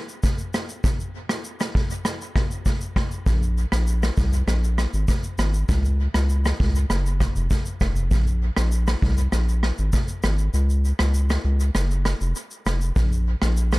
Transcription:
0.09 shaker
0.23 kick, shaker
0.38 shaker
0.54 cross-stick, shaker
0.69 shaker
0.84 kick, shaker
1.00 shaker
1.29 cross-stick, shaker
1.44 shaker
1.60 cross-stick, shaker
1.75 kick
1.90 shaker
2.05 cross-stick, shaker
2.21 shaker
2.36 kick, cross-stick
2.51 shaker
2.66 kick, shaker
2.81 shaker
2.96 kick, cross-stick
3.11 shaker
3.26 analog synth bass A#1, kick, shaker
3.43 shaker
3.58 shaker
3.72 analog synth bass A#1, cross-stick, shaker
3.87 shaker
4.03 cross-stick, shaker
4.17 analog synth bass C2, kick, shaker
4.33 shaker
4.47 analog synth bass A#1, cross-stick, shaker
4.64 shaker
4.78 cross-stick, shaker
4.94 analog synth bass G#1, shaker
5.08 kick, shaker
5.23 shaker
5.38 analog synth bass G#1, cross-stick, shaker
5.54 shaker
5.69 analog synth bass C#2, kick, shaker
5.85 shaker
6.14 analog synth bass C#2, cross-stick, shaker
6.29 shaker
6.45 cross-stick, shaker
6.60 analog synth bass C#2, kick
6.75 shaker
6.90 analog synth bass F#1, cross-stick, shaker
7.06 shaker
7.20 kick, cross-stick, shaker
7.36 analog synth bass F1, shaker
7.50 kick, shaker
7.66 shaker
7.81 analog synth bass F1, kick, cross-stick, shaker
7.96 shaker
8.11 analog synth bass A#1, kick, shaker
8.27 shaker
8.56 analog synth bass A#1, cross-stick, shaker
8.72 shaker
8.87 cross-stick, shaker
9.02 analog synth bass C2, kick
9.18 shaker
9.32 analog synth bass A#1, cross-stick, shaker
9.49 shaker
9.63 cross-stick
9.78 analog synth bass G#1, shaker
9.93 kick, shaker
10.08 shaker
10.23 analog synth bass G#1, cross-stick, shaker
10.38 shaker
10.54 analog synth bass C#2, shaker
10.70 shaker
10.85 shaker
10.99 analog synth bass C#2, cross-stick, shaker
11.14 shaker
11.30 cross-stick, shaker
11.45 analog synth bass C#2
11.60 shaker
11.75 analog synth bass F#1, cross-stick, shaker
11.91 shaker
12.05 cross-stick, shaker
12.21 analog synth bass F1, shaker
12.36 shaker
12.51 shaker
12.66 analog synth bass F1, cross-stick, shaker
12.81 shaker
12.96 analog synth bass A#1, kick, shaker
13.12 shaker
13.42 analog synth bass A#1, cross-stick, shaker
13.57 shaker
13.72 cross-stick, shaker

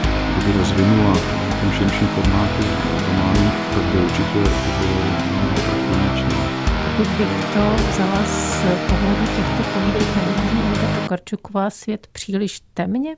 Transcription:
0.02 picked electric bass G#1, distorted electric guitar G#2 D#3 G#3 C4 D#4, string machine D#4 G#4 C5 G#5, kick, ride
0.39 distorted electric guitar G#3 C4 D#4, ride
0.59 picked electric bass C2
0.77 distorted electric guitar D#3 G#3 C4 D#4, ride
0.96 picked electric bass F1
1.13 overdriven electric guitar G#2 D#3, distorted electric guitar G#3 C4 D#4, snare, ride
1.50 picked electric bass G#1, distorted electric guitar D#3 G#3 C4 D#4, ride
1.88 picked electric bass G#1, distorted electric guitar G#3 C4 D#4, ride
2.24 picked electric bass E1, distorted electric guitar E3 G#3 B3 E4, string machine E4 G#4 B4 G#5, kick, ride
2.61 distorted electric guitar G#3 B3 E4, ride
2.80 picked electric bass G#1
2.98 distorted electric guitar E3 G#3 B3 E4, ride
3.17 picked electric bass D2
3.34 overdriven electric guitar E3, distorted electric guitar G#3 B3 E4, kick, snare, ride
3.71 picked electric bass E1, distorted electric guitar E3 G#3 B3 E4, ride
4.09 picked electric bass E1, distorted electric guitar G#3 B3 E4, ride
4.45 picked electric bass C2, distorted electric guitar C3 G3 C4 E4, string machine G4 C5 G5, kick, crash
4.82 distorted electric guitar G3 C4 E4, ride
5.01 picked electric bass E2
5.18 distorted electric guitar C3 G3 C4 E4, ride
5.37 picked electric bass A1
5.56 overdriven electric guitar C3, distorted electric guitar G3 C4 E4, snare, ride
5.92 picked electric bass C2, distorted electric guitar C3 G3 C4 E4, ride
6.30 picked electric bass C2, distorted electric guitar G3 C4 E4, ride
6.66 picked electric bass D#2, distorted electric guitar D#3 G3 A#3 D#4, string machine D#4 A#4, kick, ride
7.03 distorted electric guitar G3 A#3 D#4, ride
7.22 picked electric bass G2
7.40 distorted electric guitar D#3 G3 A#3 D#4, ride
7.59 picked electric bass C2
7.77 overdriven electric guitar D#3, distorted electric guitar G3 A#3 D#4, kick, snare, ride
8.14 picked electric bass D#2, distorted electric guitar D#3 G3 A#3 D#4, ride
8.51 picked electric bass D#2, distorted electric guitar G3 A#3 D#4, ride
8.88 picked electric bass G#1, distorted electric guitar G#2 D#3 G#3 C4 D#4, string machine G#4 C5 G#5, kick, ride
9.25 distorted electric guitar G#3 C4 D#4, ride
9.45 picked electric bass C2
9.62 distorted electric guitar D#3 G#3 C4 D#4, ride
9.82 picked electric bass F1
9.99 overdriven electric guitar G#2 D#3, distorted electric guitar G#3 C4 D#4, snare, ride
10.37 picked electric bass G#1, distorted electric guitar D#3 G#3 C4 D#4, ride
10.75 picked electric bass G#1, distorted electric guitar G#3 C4 D#4, ride

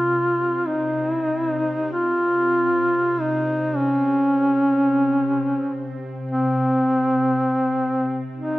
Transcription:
Already playing: ambient pad C3, duduk F4
0.66 duduk D#4
1.11 duduk E4
1.23 duduk D#4
1.36 duduk E4
1.48 duduk D#4
1.92 duduk F4
3.20 duduk D#4
3.76 duduk C#4
6.31 duduk C4
8.36 duduk D#4

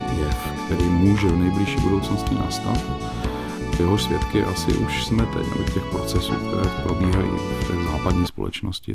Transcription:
Already playing: tine electric piano F#3 A3 B3 D4 E4 A4 C#5, violin section F#4 F#5, string section B4 F#5 A5 D6
0.07 fingered electric bass B1, open hi-hat, tambourine, high conga, low conga
0.32 kick, closed hi-hat, tambourine
0.45 fingered electric bass D2, muted conga
0.56 tine electric piano F#3 A3 B3 D4 A4, violin section A4 A5, open hi-hat, tambourine
0.68 fingered electric bass E2, high conga
0.80 kick, snare, closed hi-hat, tambourine, muted conga, high conga
0.93 fingered electric bass D2, low conga
1.05 fingered electric bass B1, open hi-hat, tambourine
1.17 fingered electric bass C2
1.29 fingered electric bass C#2, tine electric piano E3 G#3 B3 C#4 G#4, violin section G#4 G#5, string section E5 G#5 C#6, kick, closed hi-hat, muted conga
1.42 muted conga
1.53 open hi-hat, tambourine, high conga
1.67 fingered electric bass C#3
1.77 fingered electric bass C#2, kick, snare, closed hi-hat, tambourine, muted conga, high conga
1.90 muted conga
2.00 tine electric piano F#3 A3 C#4 E4 A4, violin section F#4 F#5, string section A4 F#5, open hi-hat, tambourine, high conga, low conga
2.04 fingered electric bass A1
2.26 kick, closed hi-hat, tambourine, muted conga
2.40 fingered electric bass A1
2.51 fingered electric bass A2, open hi-hat, tambourine
2.63 high conga
2.75 kick, snare, closed hi-hat, tambourine, muted conga, high conga
2.88 fingered electric bass C#2, low conga
3.00 fingered electric bass A1, open hi-hat
3.12 fingered electric bass A#1
3.22 fingered electric bass B1, tine electric piano F#3 A3 B3 D4 A4, violin section A4 A5, string section B4 F#5 A5 D6, kick, closed hi-hat, tambourine, muted conga
3.48 open hi-hat, tambourine, high conga
3.61 fingered electric bass B1
3.72 kick, snare, closed hi-hat, tambourine, high conga
3.84 muted conga
3.97 fingered electric bass B1, open hi-hat, tambourine, high conga, low conga
4.21 kick, closed hi-hat, tambourine, muted conga
4.33 fingered electric bass D2
4.46 open hi-hat, tambourine
4.57 fingered electric bass E2, high conga
4.70 kick, snare, closed hi-hat, tambourine, muted conga, high conga
4.82 fingered electric bass D2, muted conga, low conga
4.94 fingered electric bass B1, open hi-hat, tambourine
5.07 fingered electric bass C2
5.18 fingered electric bass C#2, tine electric piano E3 G#3 B3 C#4 G#4, violin section B4 B5, string section E5 G#5 C#6, kick, closed hi-hat
5.31 muted conga
5.43 open hi-hat, tambourine, high conga
5.55 fingered electric bass C#2
5.67 fingered electric bass B1, kick, snare, closed hi-hat, tambourine, high conga
5.79 muted conga
5.90 fingered electric bass A1, tine electric piano F#3 A3 C#4, string section A4 F#5, violin section C#5 C#6, open hi-hat, tambourine, high conga, low conga
5.94 tine electric piano E4 A4
6.15 kick, snare, tambourine
6.28 fingered electric bass A1, horn section C#4 F#4 A4 C#5, muted conga
6.40 fingered electric bass A2, tambourine
6.52 high conga
6.64 horn section C#4 F#4 A4 C#5, kick, mid tom, tambourine, muted conga, high conga
6.77 fingered electric bass C#2, muted conga, low conga
6.88 fingered electric bass A1, floor tom, tambourine, low conga
7.01 fingered electric bass A#1, floor tom
7.12 fingered electric bass B1, tine electric piano F#3 A3 B3 D4 A4, violin section B4 B5, string section B4 A5 D6, kick, closed hi-hat
7.26 muted conga
7.37 open hi-hat, tambourine, high conga
7.51 fingered electric bass B1
7.61 kick, snare, closed hi-hat, tambourine, muted conga, high conga
7.74 muted conga
7.86 fingered electric bass B1, open hi-hat, tambourine, high conga, low conga
8.10 violin section A4 A5, kick, closed hi-hat, tambourine, muted conga
8.23 fingered electric bass D2, muted conga

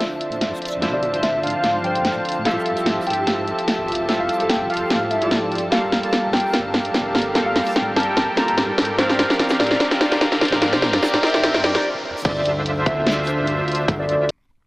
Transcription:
Already playing: supersaw synth D3 D4 F4 C5 E5, synth keys F3 D4 E4 C5 E5, string section F3 C4 D4 A5
0.00 snare, closed hi-hat
0.21 closed hi-hat
0.32 closed hi-hat
0.41 snare, closed hi-hat
0.62 closed hi-hat
0.65 closed hi-hat
0.69 closed hi-hat
0.81 supersaw synth D3 D4 F4 C5 E5, synth keys F3 D4 E4 C5, snare, closed hi-hat
0.93 soft synth lead D5
1.03 closed hi-hat
1.12 synth keys F3 D4 C5, closed hi-hat
1.23 soft synth lead E5, snare, closed hi-hat
1.43 supersaw synth D3 D4 F4 C5 F5, soft synth lead F5, closed hi-hat
1.47 closed hi-hat
1.50 closed hi-hat
1.64 snare, closed hi-hat
1.82 synth keys F3 D4, soft synth lead G5, closed hi-hat
1.86 synth keys C5
1.95 closed hi-hat
2.05 snare, closed hi-hat
2.25 closed hi-hat
2.29 closed hi-hat
2.32 closed hi-hat
2.44 supersaw synth F3 F4 G4 A4 E5, string section F3 G4, synth keys G3 E4 F4 A4, soft synth lead F5, snare, closed hi-hat
2.66 closed hi-hat
2.75 synth keys G3 F4 E5, closed hi-hat
2.79 synth keys A4
2.86 snare, closed hi-hat
3.07 supersaw synth F3 F4 G4 A4 E5, soft synth lead G5, closed hi-hat
3.10 closed hi-hat
3.13 closed hi-hat
3.27 snare, closed hi-hat
3.48 closed hi-hat
3.59 closed hi-hat
3.68 snare, closed hi-hat
3.88 closed hi-hat
3.92 closed hi-hat
3.95 closed hi-hat
4.08 supersaw synth F3 F4 G4 A4 E5, synth keys G3 E4 F4 A4, snare, closed hi-hat
4.20 soft synth lead F5
4.29 closed hi-hat
4.38 synth keys G3 F4 A4, closed hi-hat
4.49 soft synth lead G5, snare, closed hi-hat
4.70 supersaw synth F3 F4 G4 A4 F5, soft synth lead F5, closed hi-hat
4.74 closed hi-hat
4.77 closed hi-hat
4.90 snare, closed hi-hat
5.11 soft synth lead E5, closed hi-hat
5.19 supersaw synth F3 F4 G4 A4 D5, synth keys G3 E4 F4, closed hi-hat
5.23 synth keys A4
5.31 snare, closed hi-hat
5.51 supersaw synth F3 F4 G4 A4 D5, closed hi-hat
5.55 closed hi-hat
5.58 closed hi-hat
5.71 synth keys G3 A#3 F4 A4, supersaw synth G3 G4 A4 A#4 F5, string section A#3 D4 G4, soft synth lead F5, snare, closed hi-hat, riser
5.92 snare, closed hi-hat
6.01 synth keys G3 A#3 F4, closed hi-hat
6.05 synth keys A5
6.13 snare, closed hi-hat
6.33 supersaw synth G3 G4 A4 A#4 F5, soft synth lead G5, snare, closed hi-hat
6.37 closed hi-hat
6.40 closed hi-hat
6.54 snare, closed hi-hat
6.74 snare, closed hi-hat
6.85 closed hi-hat
6.94 snare, closed hi-hat
7.15 snare, closed hi-hat
7.18 closed hi-hat
7.22 closed hi-hat
7.34 synth keys G3 A#3 F4 A4, supersaw synth G3 G4 A4 A#4 F5, snare, closed hi-hat
7.46 soft synth lead F5
7.56 snare, closed hi-hat
7.65 synth keys G3 A#3 F4, closed hi-hat
7.69 synth keys A5
7.76 soft synth lead G5, snare, closed hi-hat
7.96 supersaw synth G3 G4 A4 A#4 G5, soft synth lead A5, snare, closed hi-hat
8.00 closed hi-hat
8.03 closed hi-hat
8.17 snare, closed hi-hat
8.35 synth keys G3 A#3 F4 A5, soft synth lead A#5, snare, closed hi-hat
8.48 closed hi-hat
8.58 snare, closed hi-hat
8.78 snare, closed hi-hat
8.82 closed hi-hat
8.85 closed hi-hat
8.97 synth keys F3 C4 D4 A#4, string section C4 D4 A#4, supersaw synth C4 G4 A#4 D5 F5, soft synth lead C5, snare, closed hi-hat
9.09 snare
9.19 snare, closed hi-hat
9.28 synth keys F3 C4 D4 A#4, snare, closed hi-hat
9.39 snare, closed hi-hat
9.50 snare
9.60 supersaw synth C4 G4 A#4 D5 F5, soft synth lead D5, snare, closed hi-hat
9.63 closed hi-hat
9.67 closed hi-hat
9.71 snare
9.80 snare, closed hi-hat
9.91 snare
10.01 snare, closed hi-hat
10.12 snare, closed hi-hat
10.21 snare, closed hi-hat
10.32 snare
10.41 snare, closed hi-hat
10.45 closed hi-hat
10.48 closed hi-hat
10.52 snare
10.61 synth keys F3 C4 D4 A#4, supersaw synth C4 G4 A#4 D5 F5, snare, closed hi-hat
10.73 soft synth lead C5, snare
10.82 snare, closed hi-hat
10.91 synth keys F3 C4 D4, snare, closed hi-hat
10.95 synth keys A#4
11.03 soft synth lead D5, snare, closed hi-hat
11.14 snare
11.23 supersaw synth C4 G4 A#4 D5 G5, soft synth lead E5, snare, closed hi-hat
11.27 closed hi-hat
11.30 closed hi-hat
11.34 snare
11.44 snare, closed hi-hat
11.54 snare
11.64 soft synth lead D5, snare, closed hi-hat
11.73 synth keys F3 C4 D4, snare, closed hi-hat
11.77 synth keys A#4
12.25 analog synth bass D2, supersaw synth D3 D4 F4 C5 E5, soft synth lead D5, kick, closed hi-hat, crash
12.45 closed hi-hat
12.66 closed hi-hat
12.86 analog synth bass D2, supersaw synth D3 D4 F4 C5 E5, soft synth lead E5, kick, closed hi-hat
13.07 snare, closed hi-hat
13.27 closed hi-hat
13.47 closed hi-hat
13.68 closed hi-hat
13.72 closed hi-hat
13.75 closed hi-hat
13.88 analog synth bass D2, supersaw synth D3 D4 F4 C5 E5, kick, closed hi-hat
13.99 soft synth lead D5
14.09 closed hi-hat

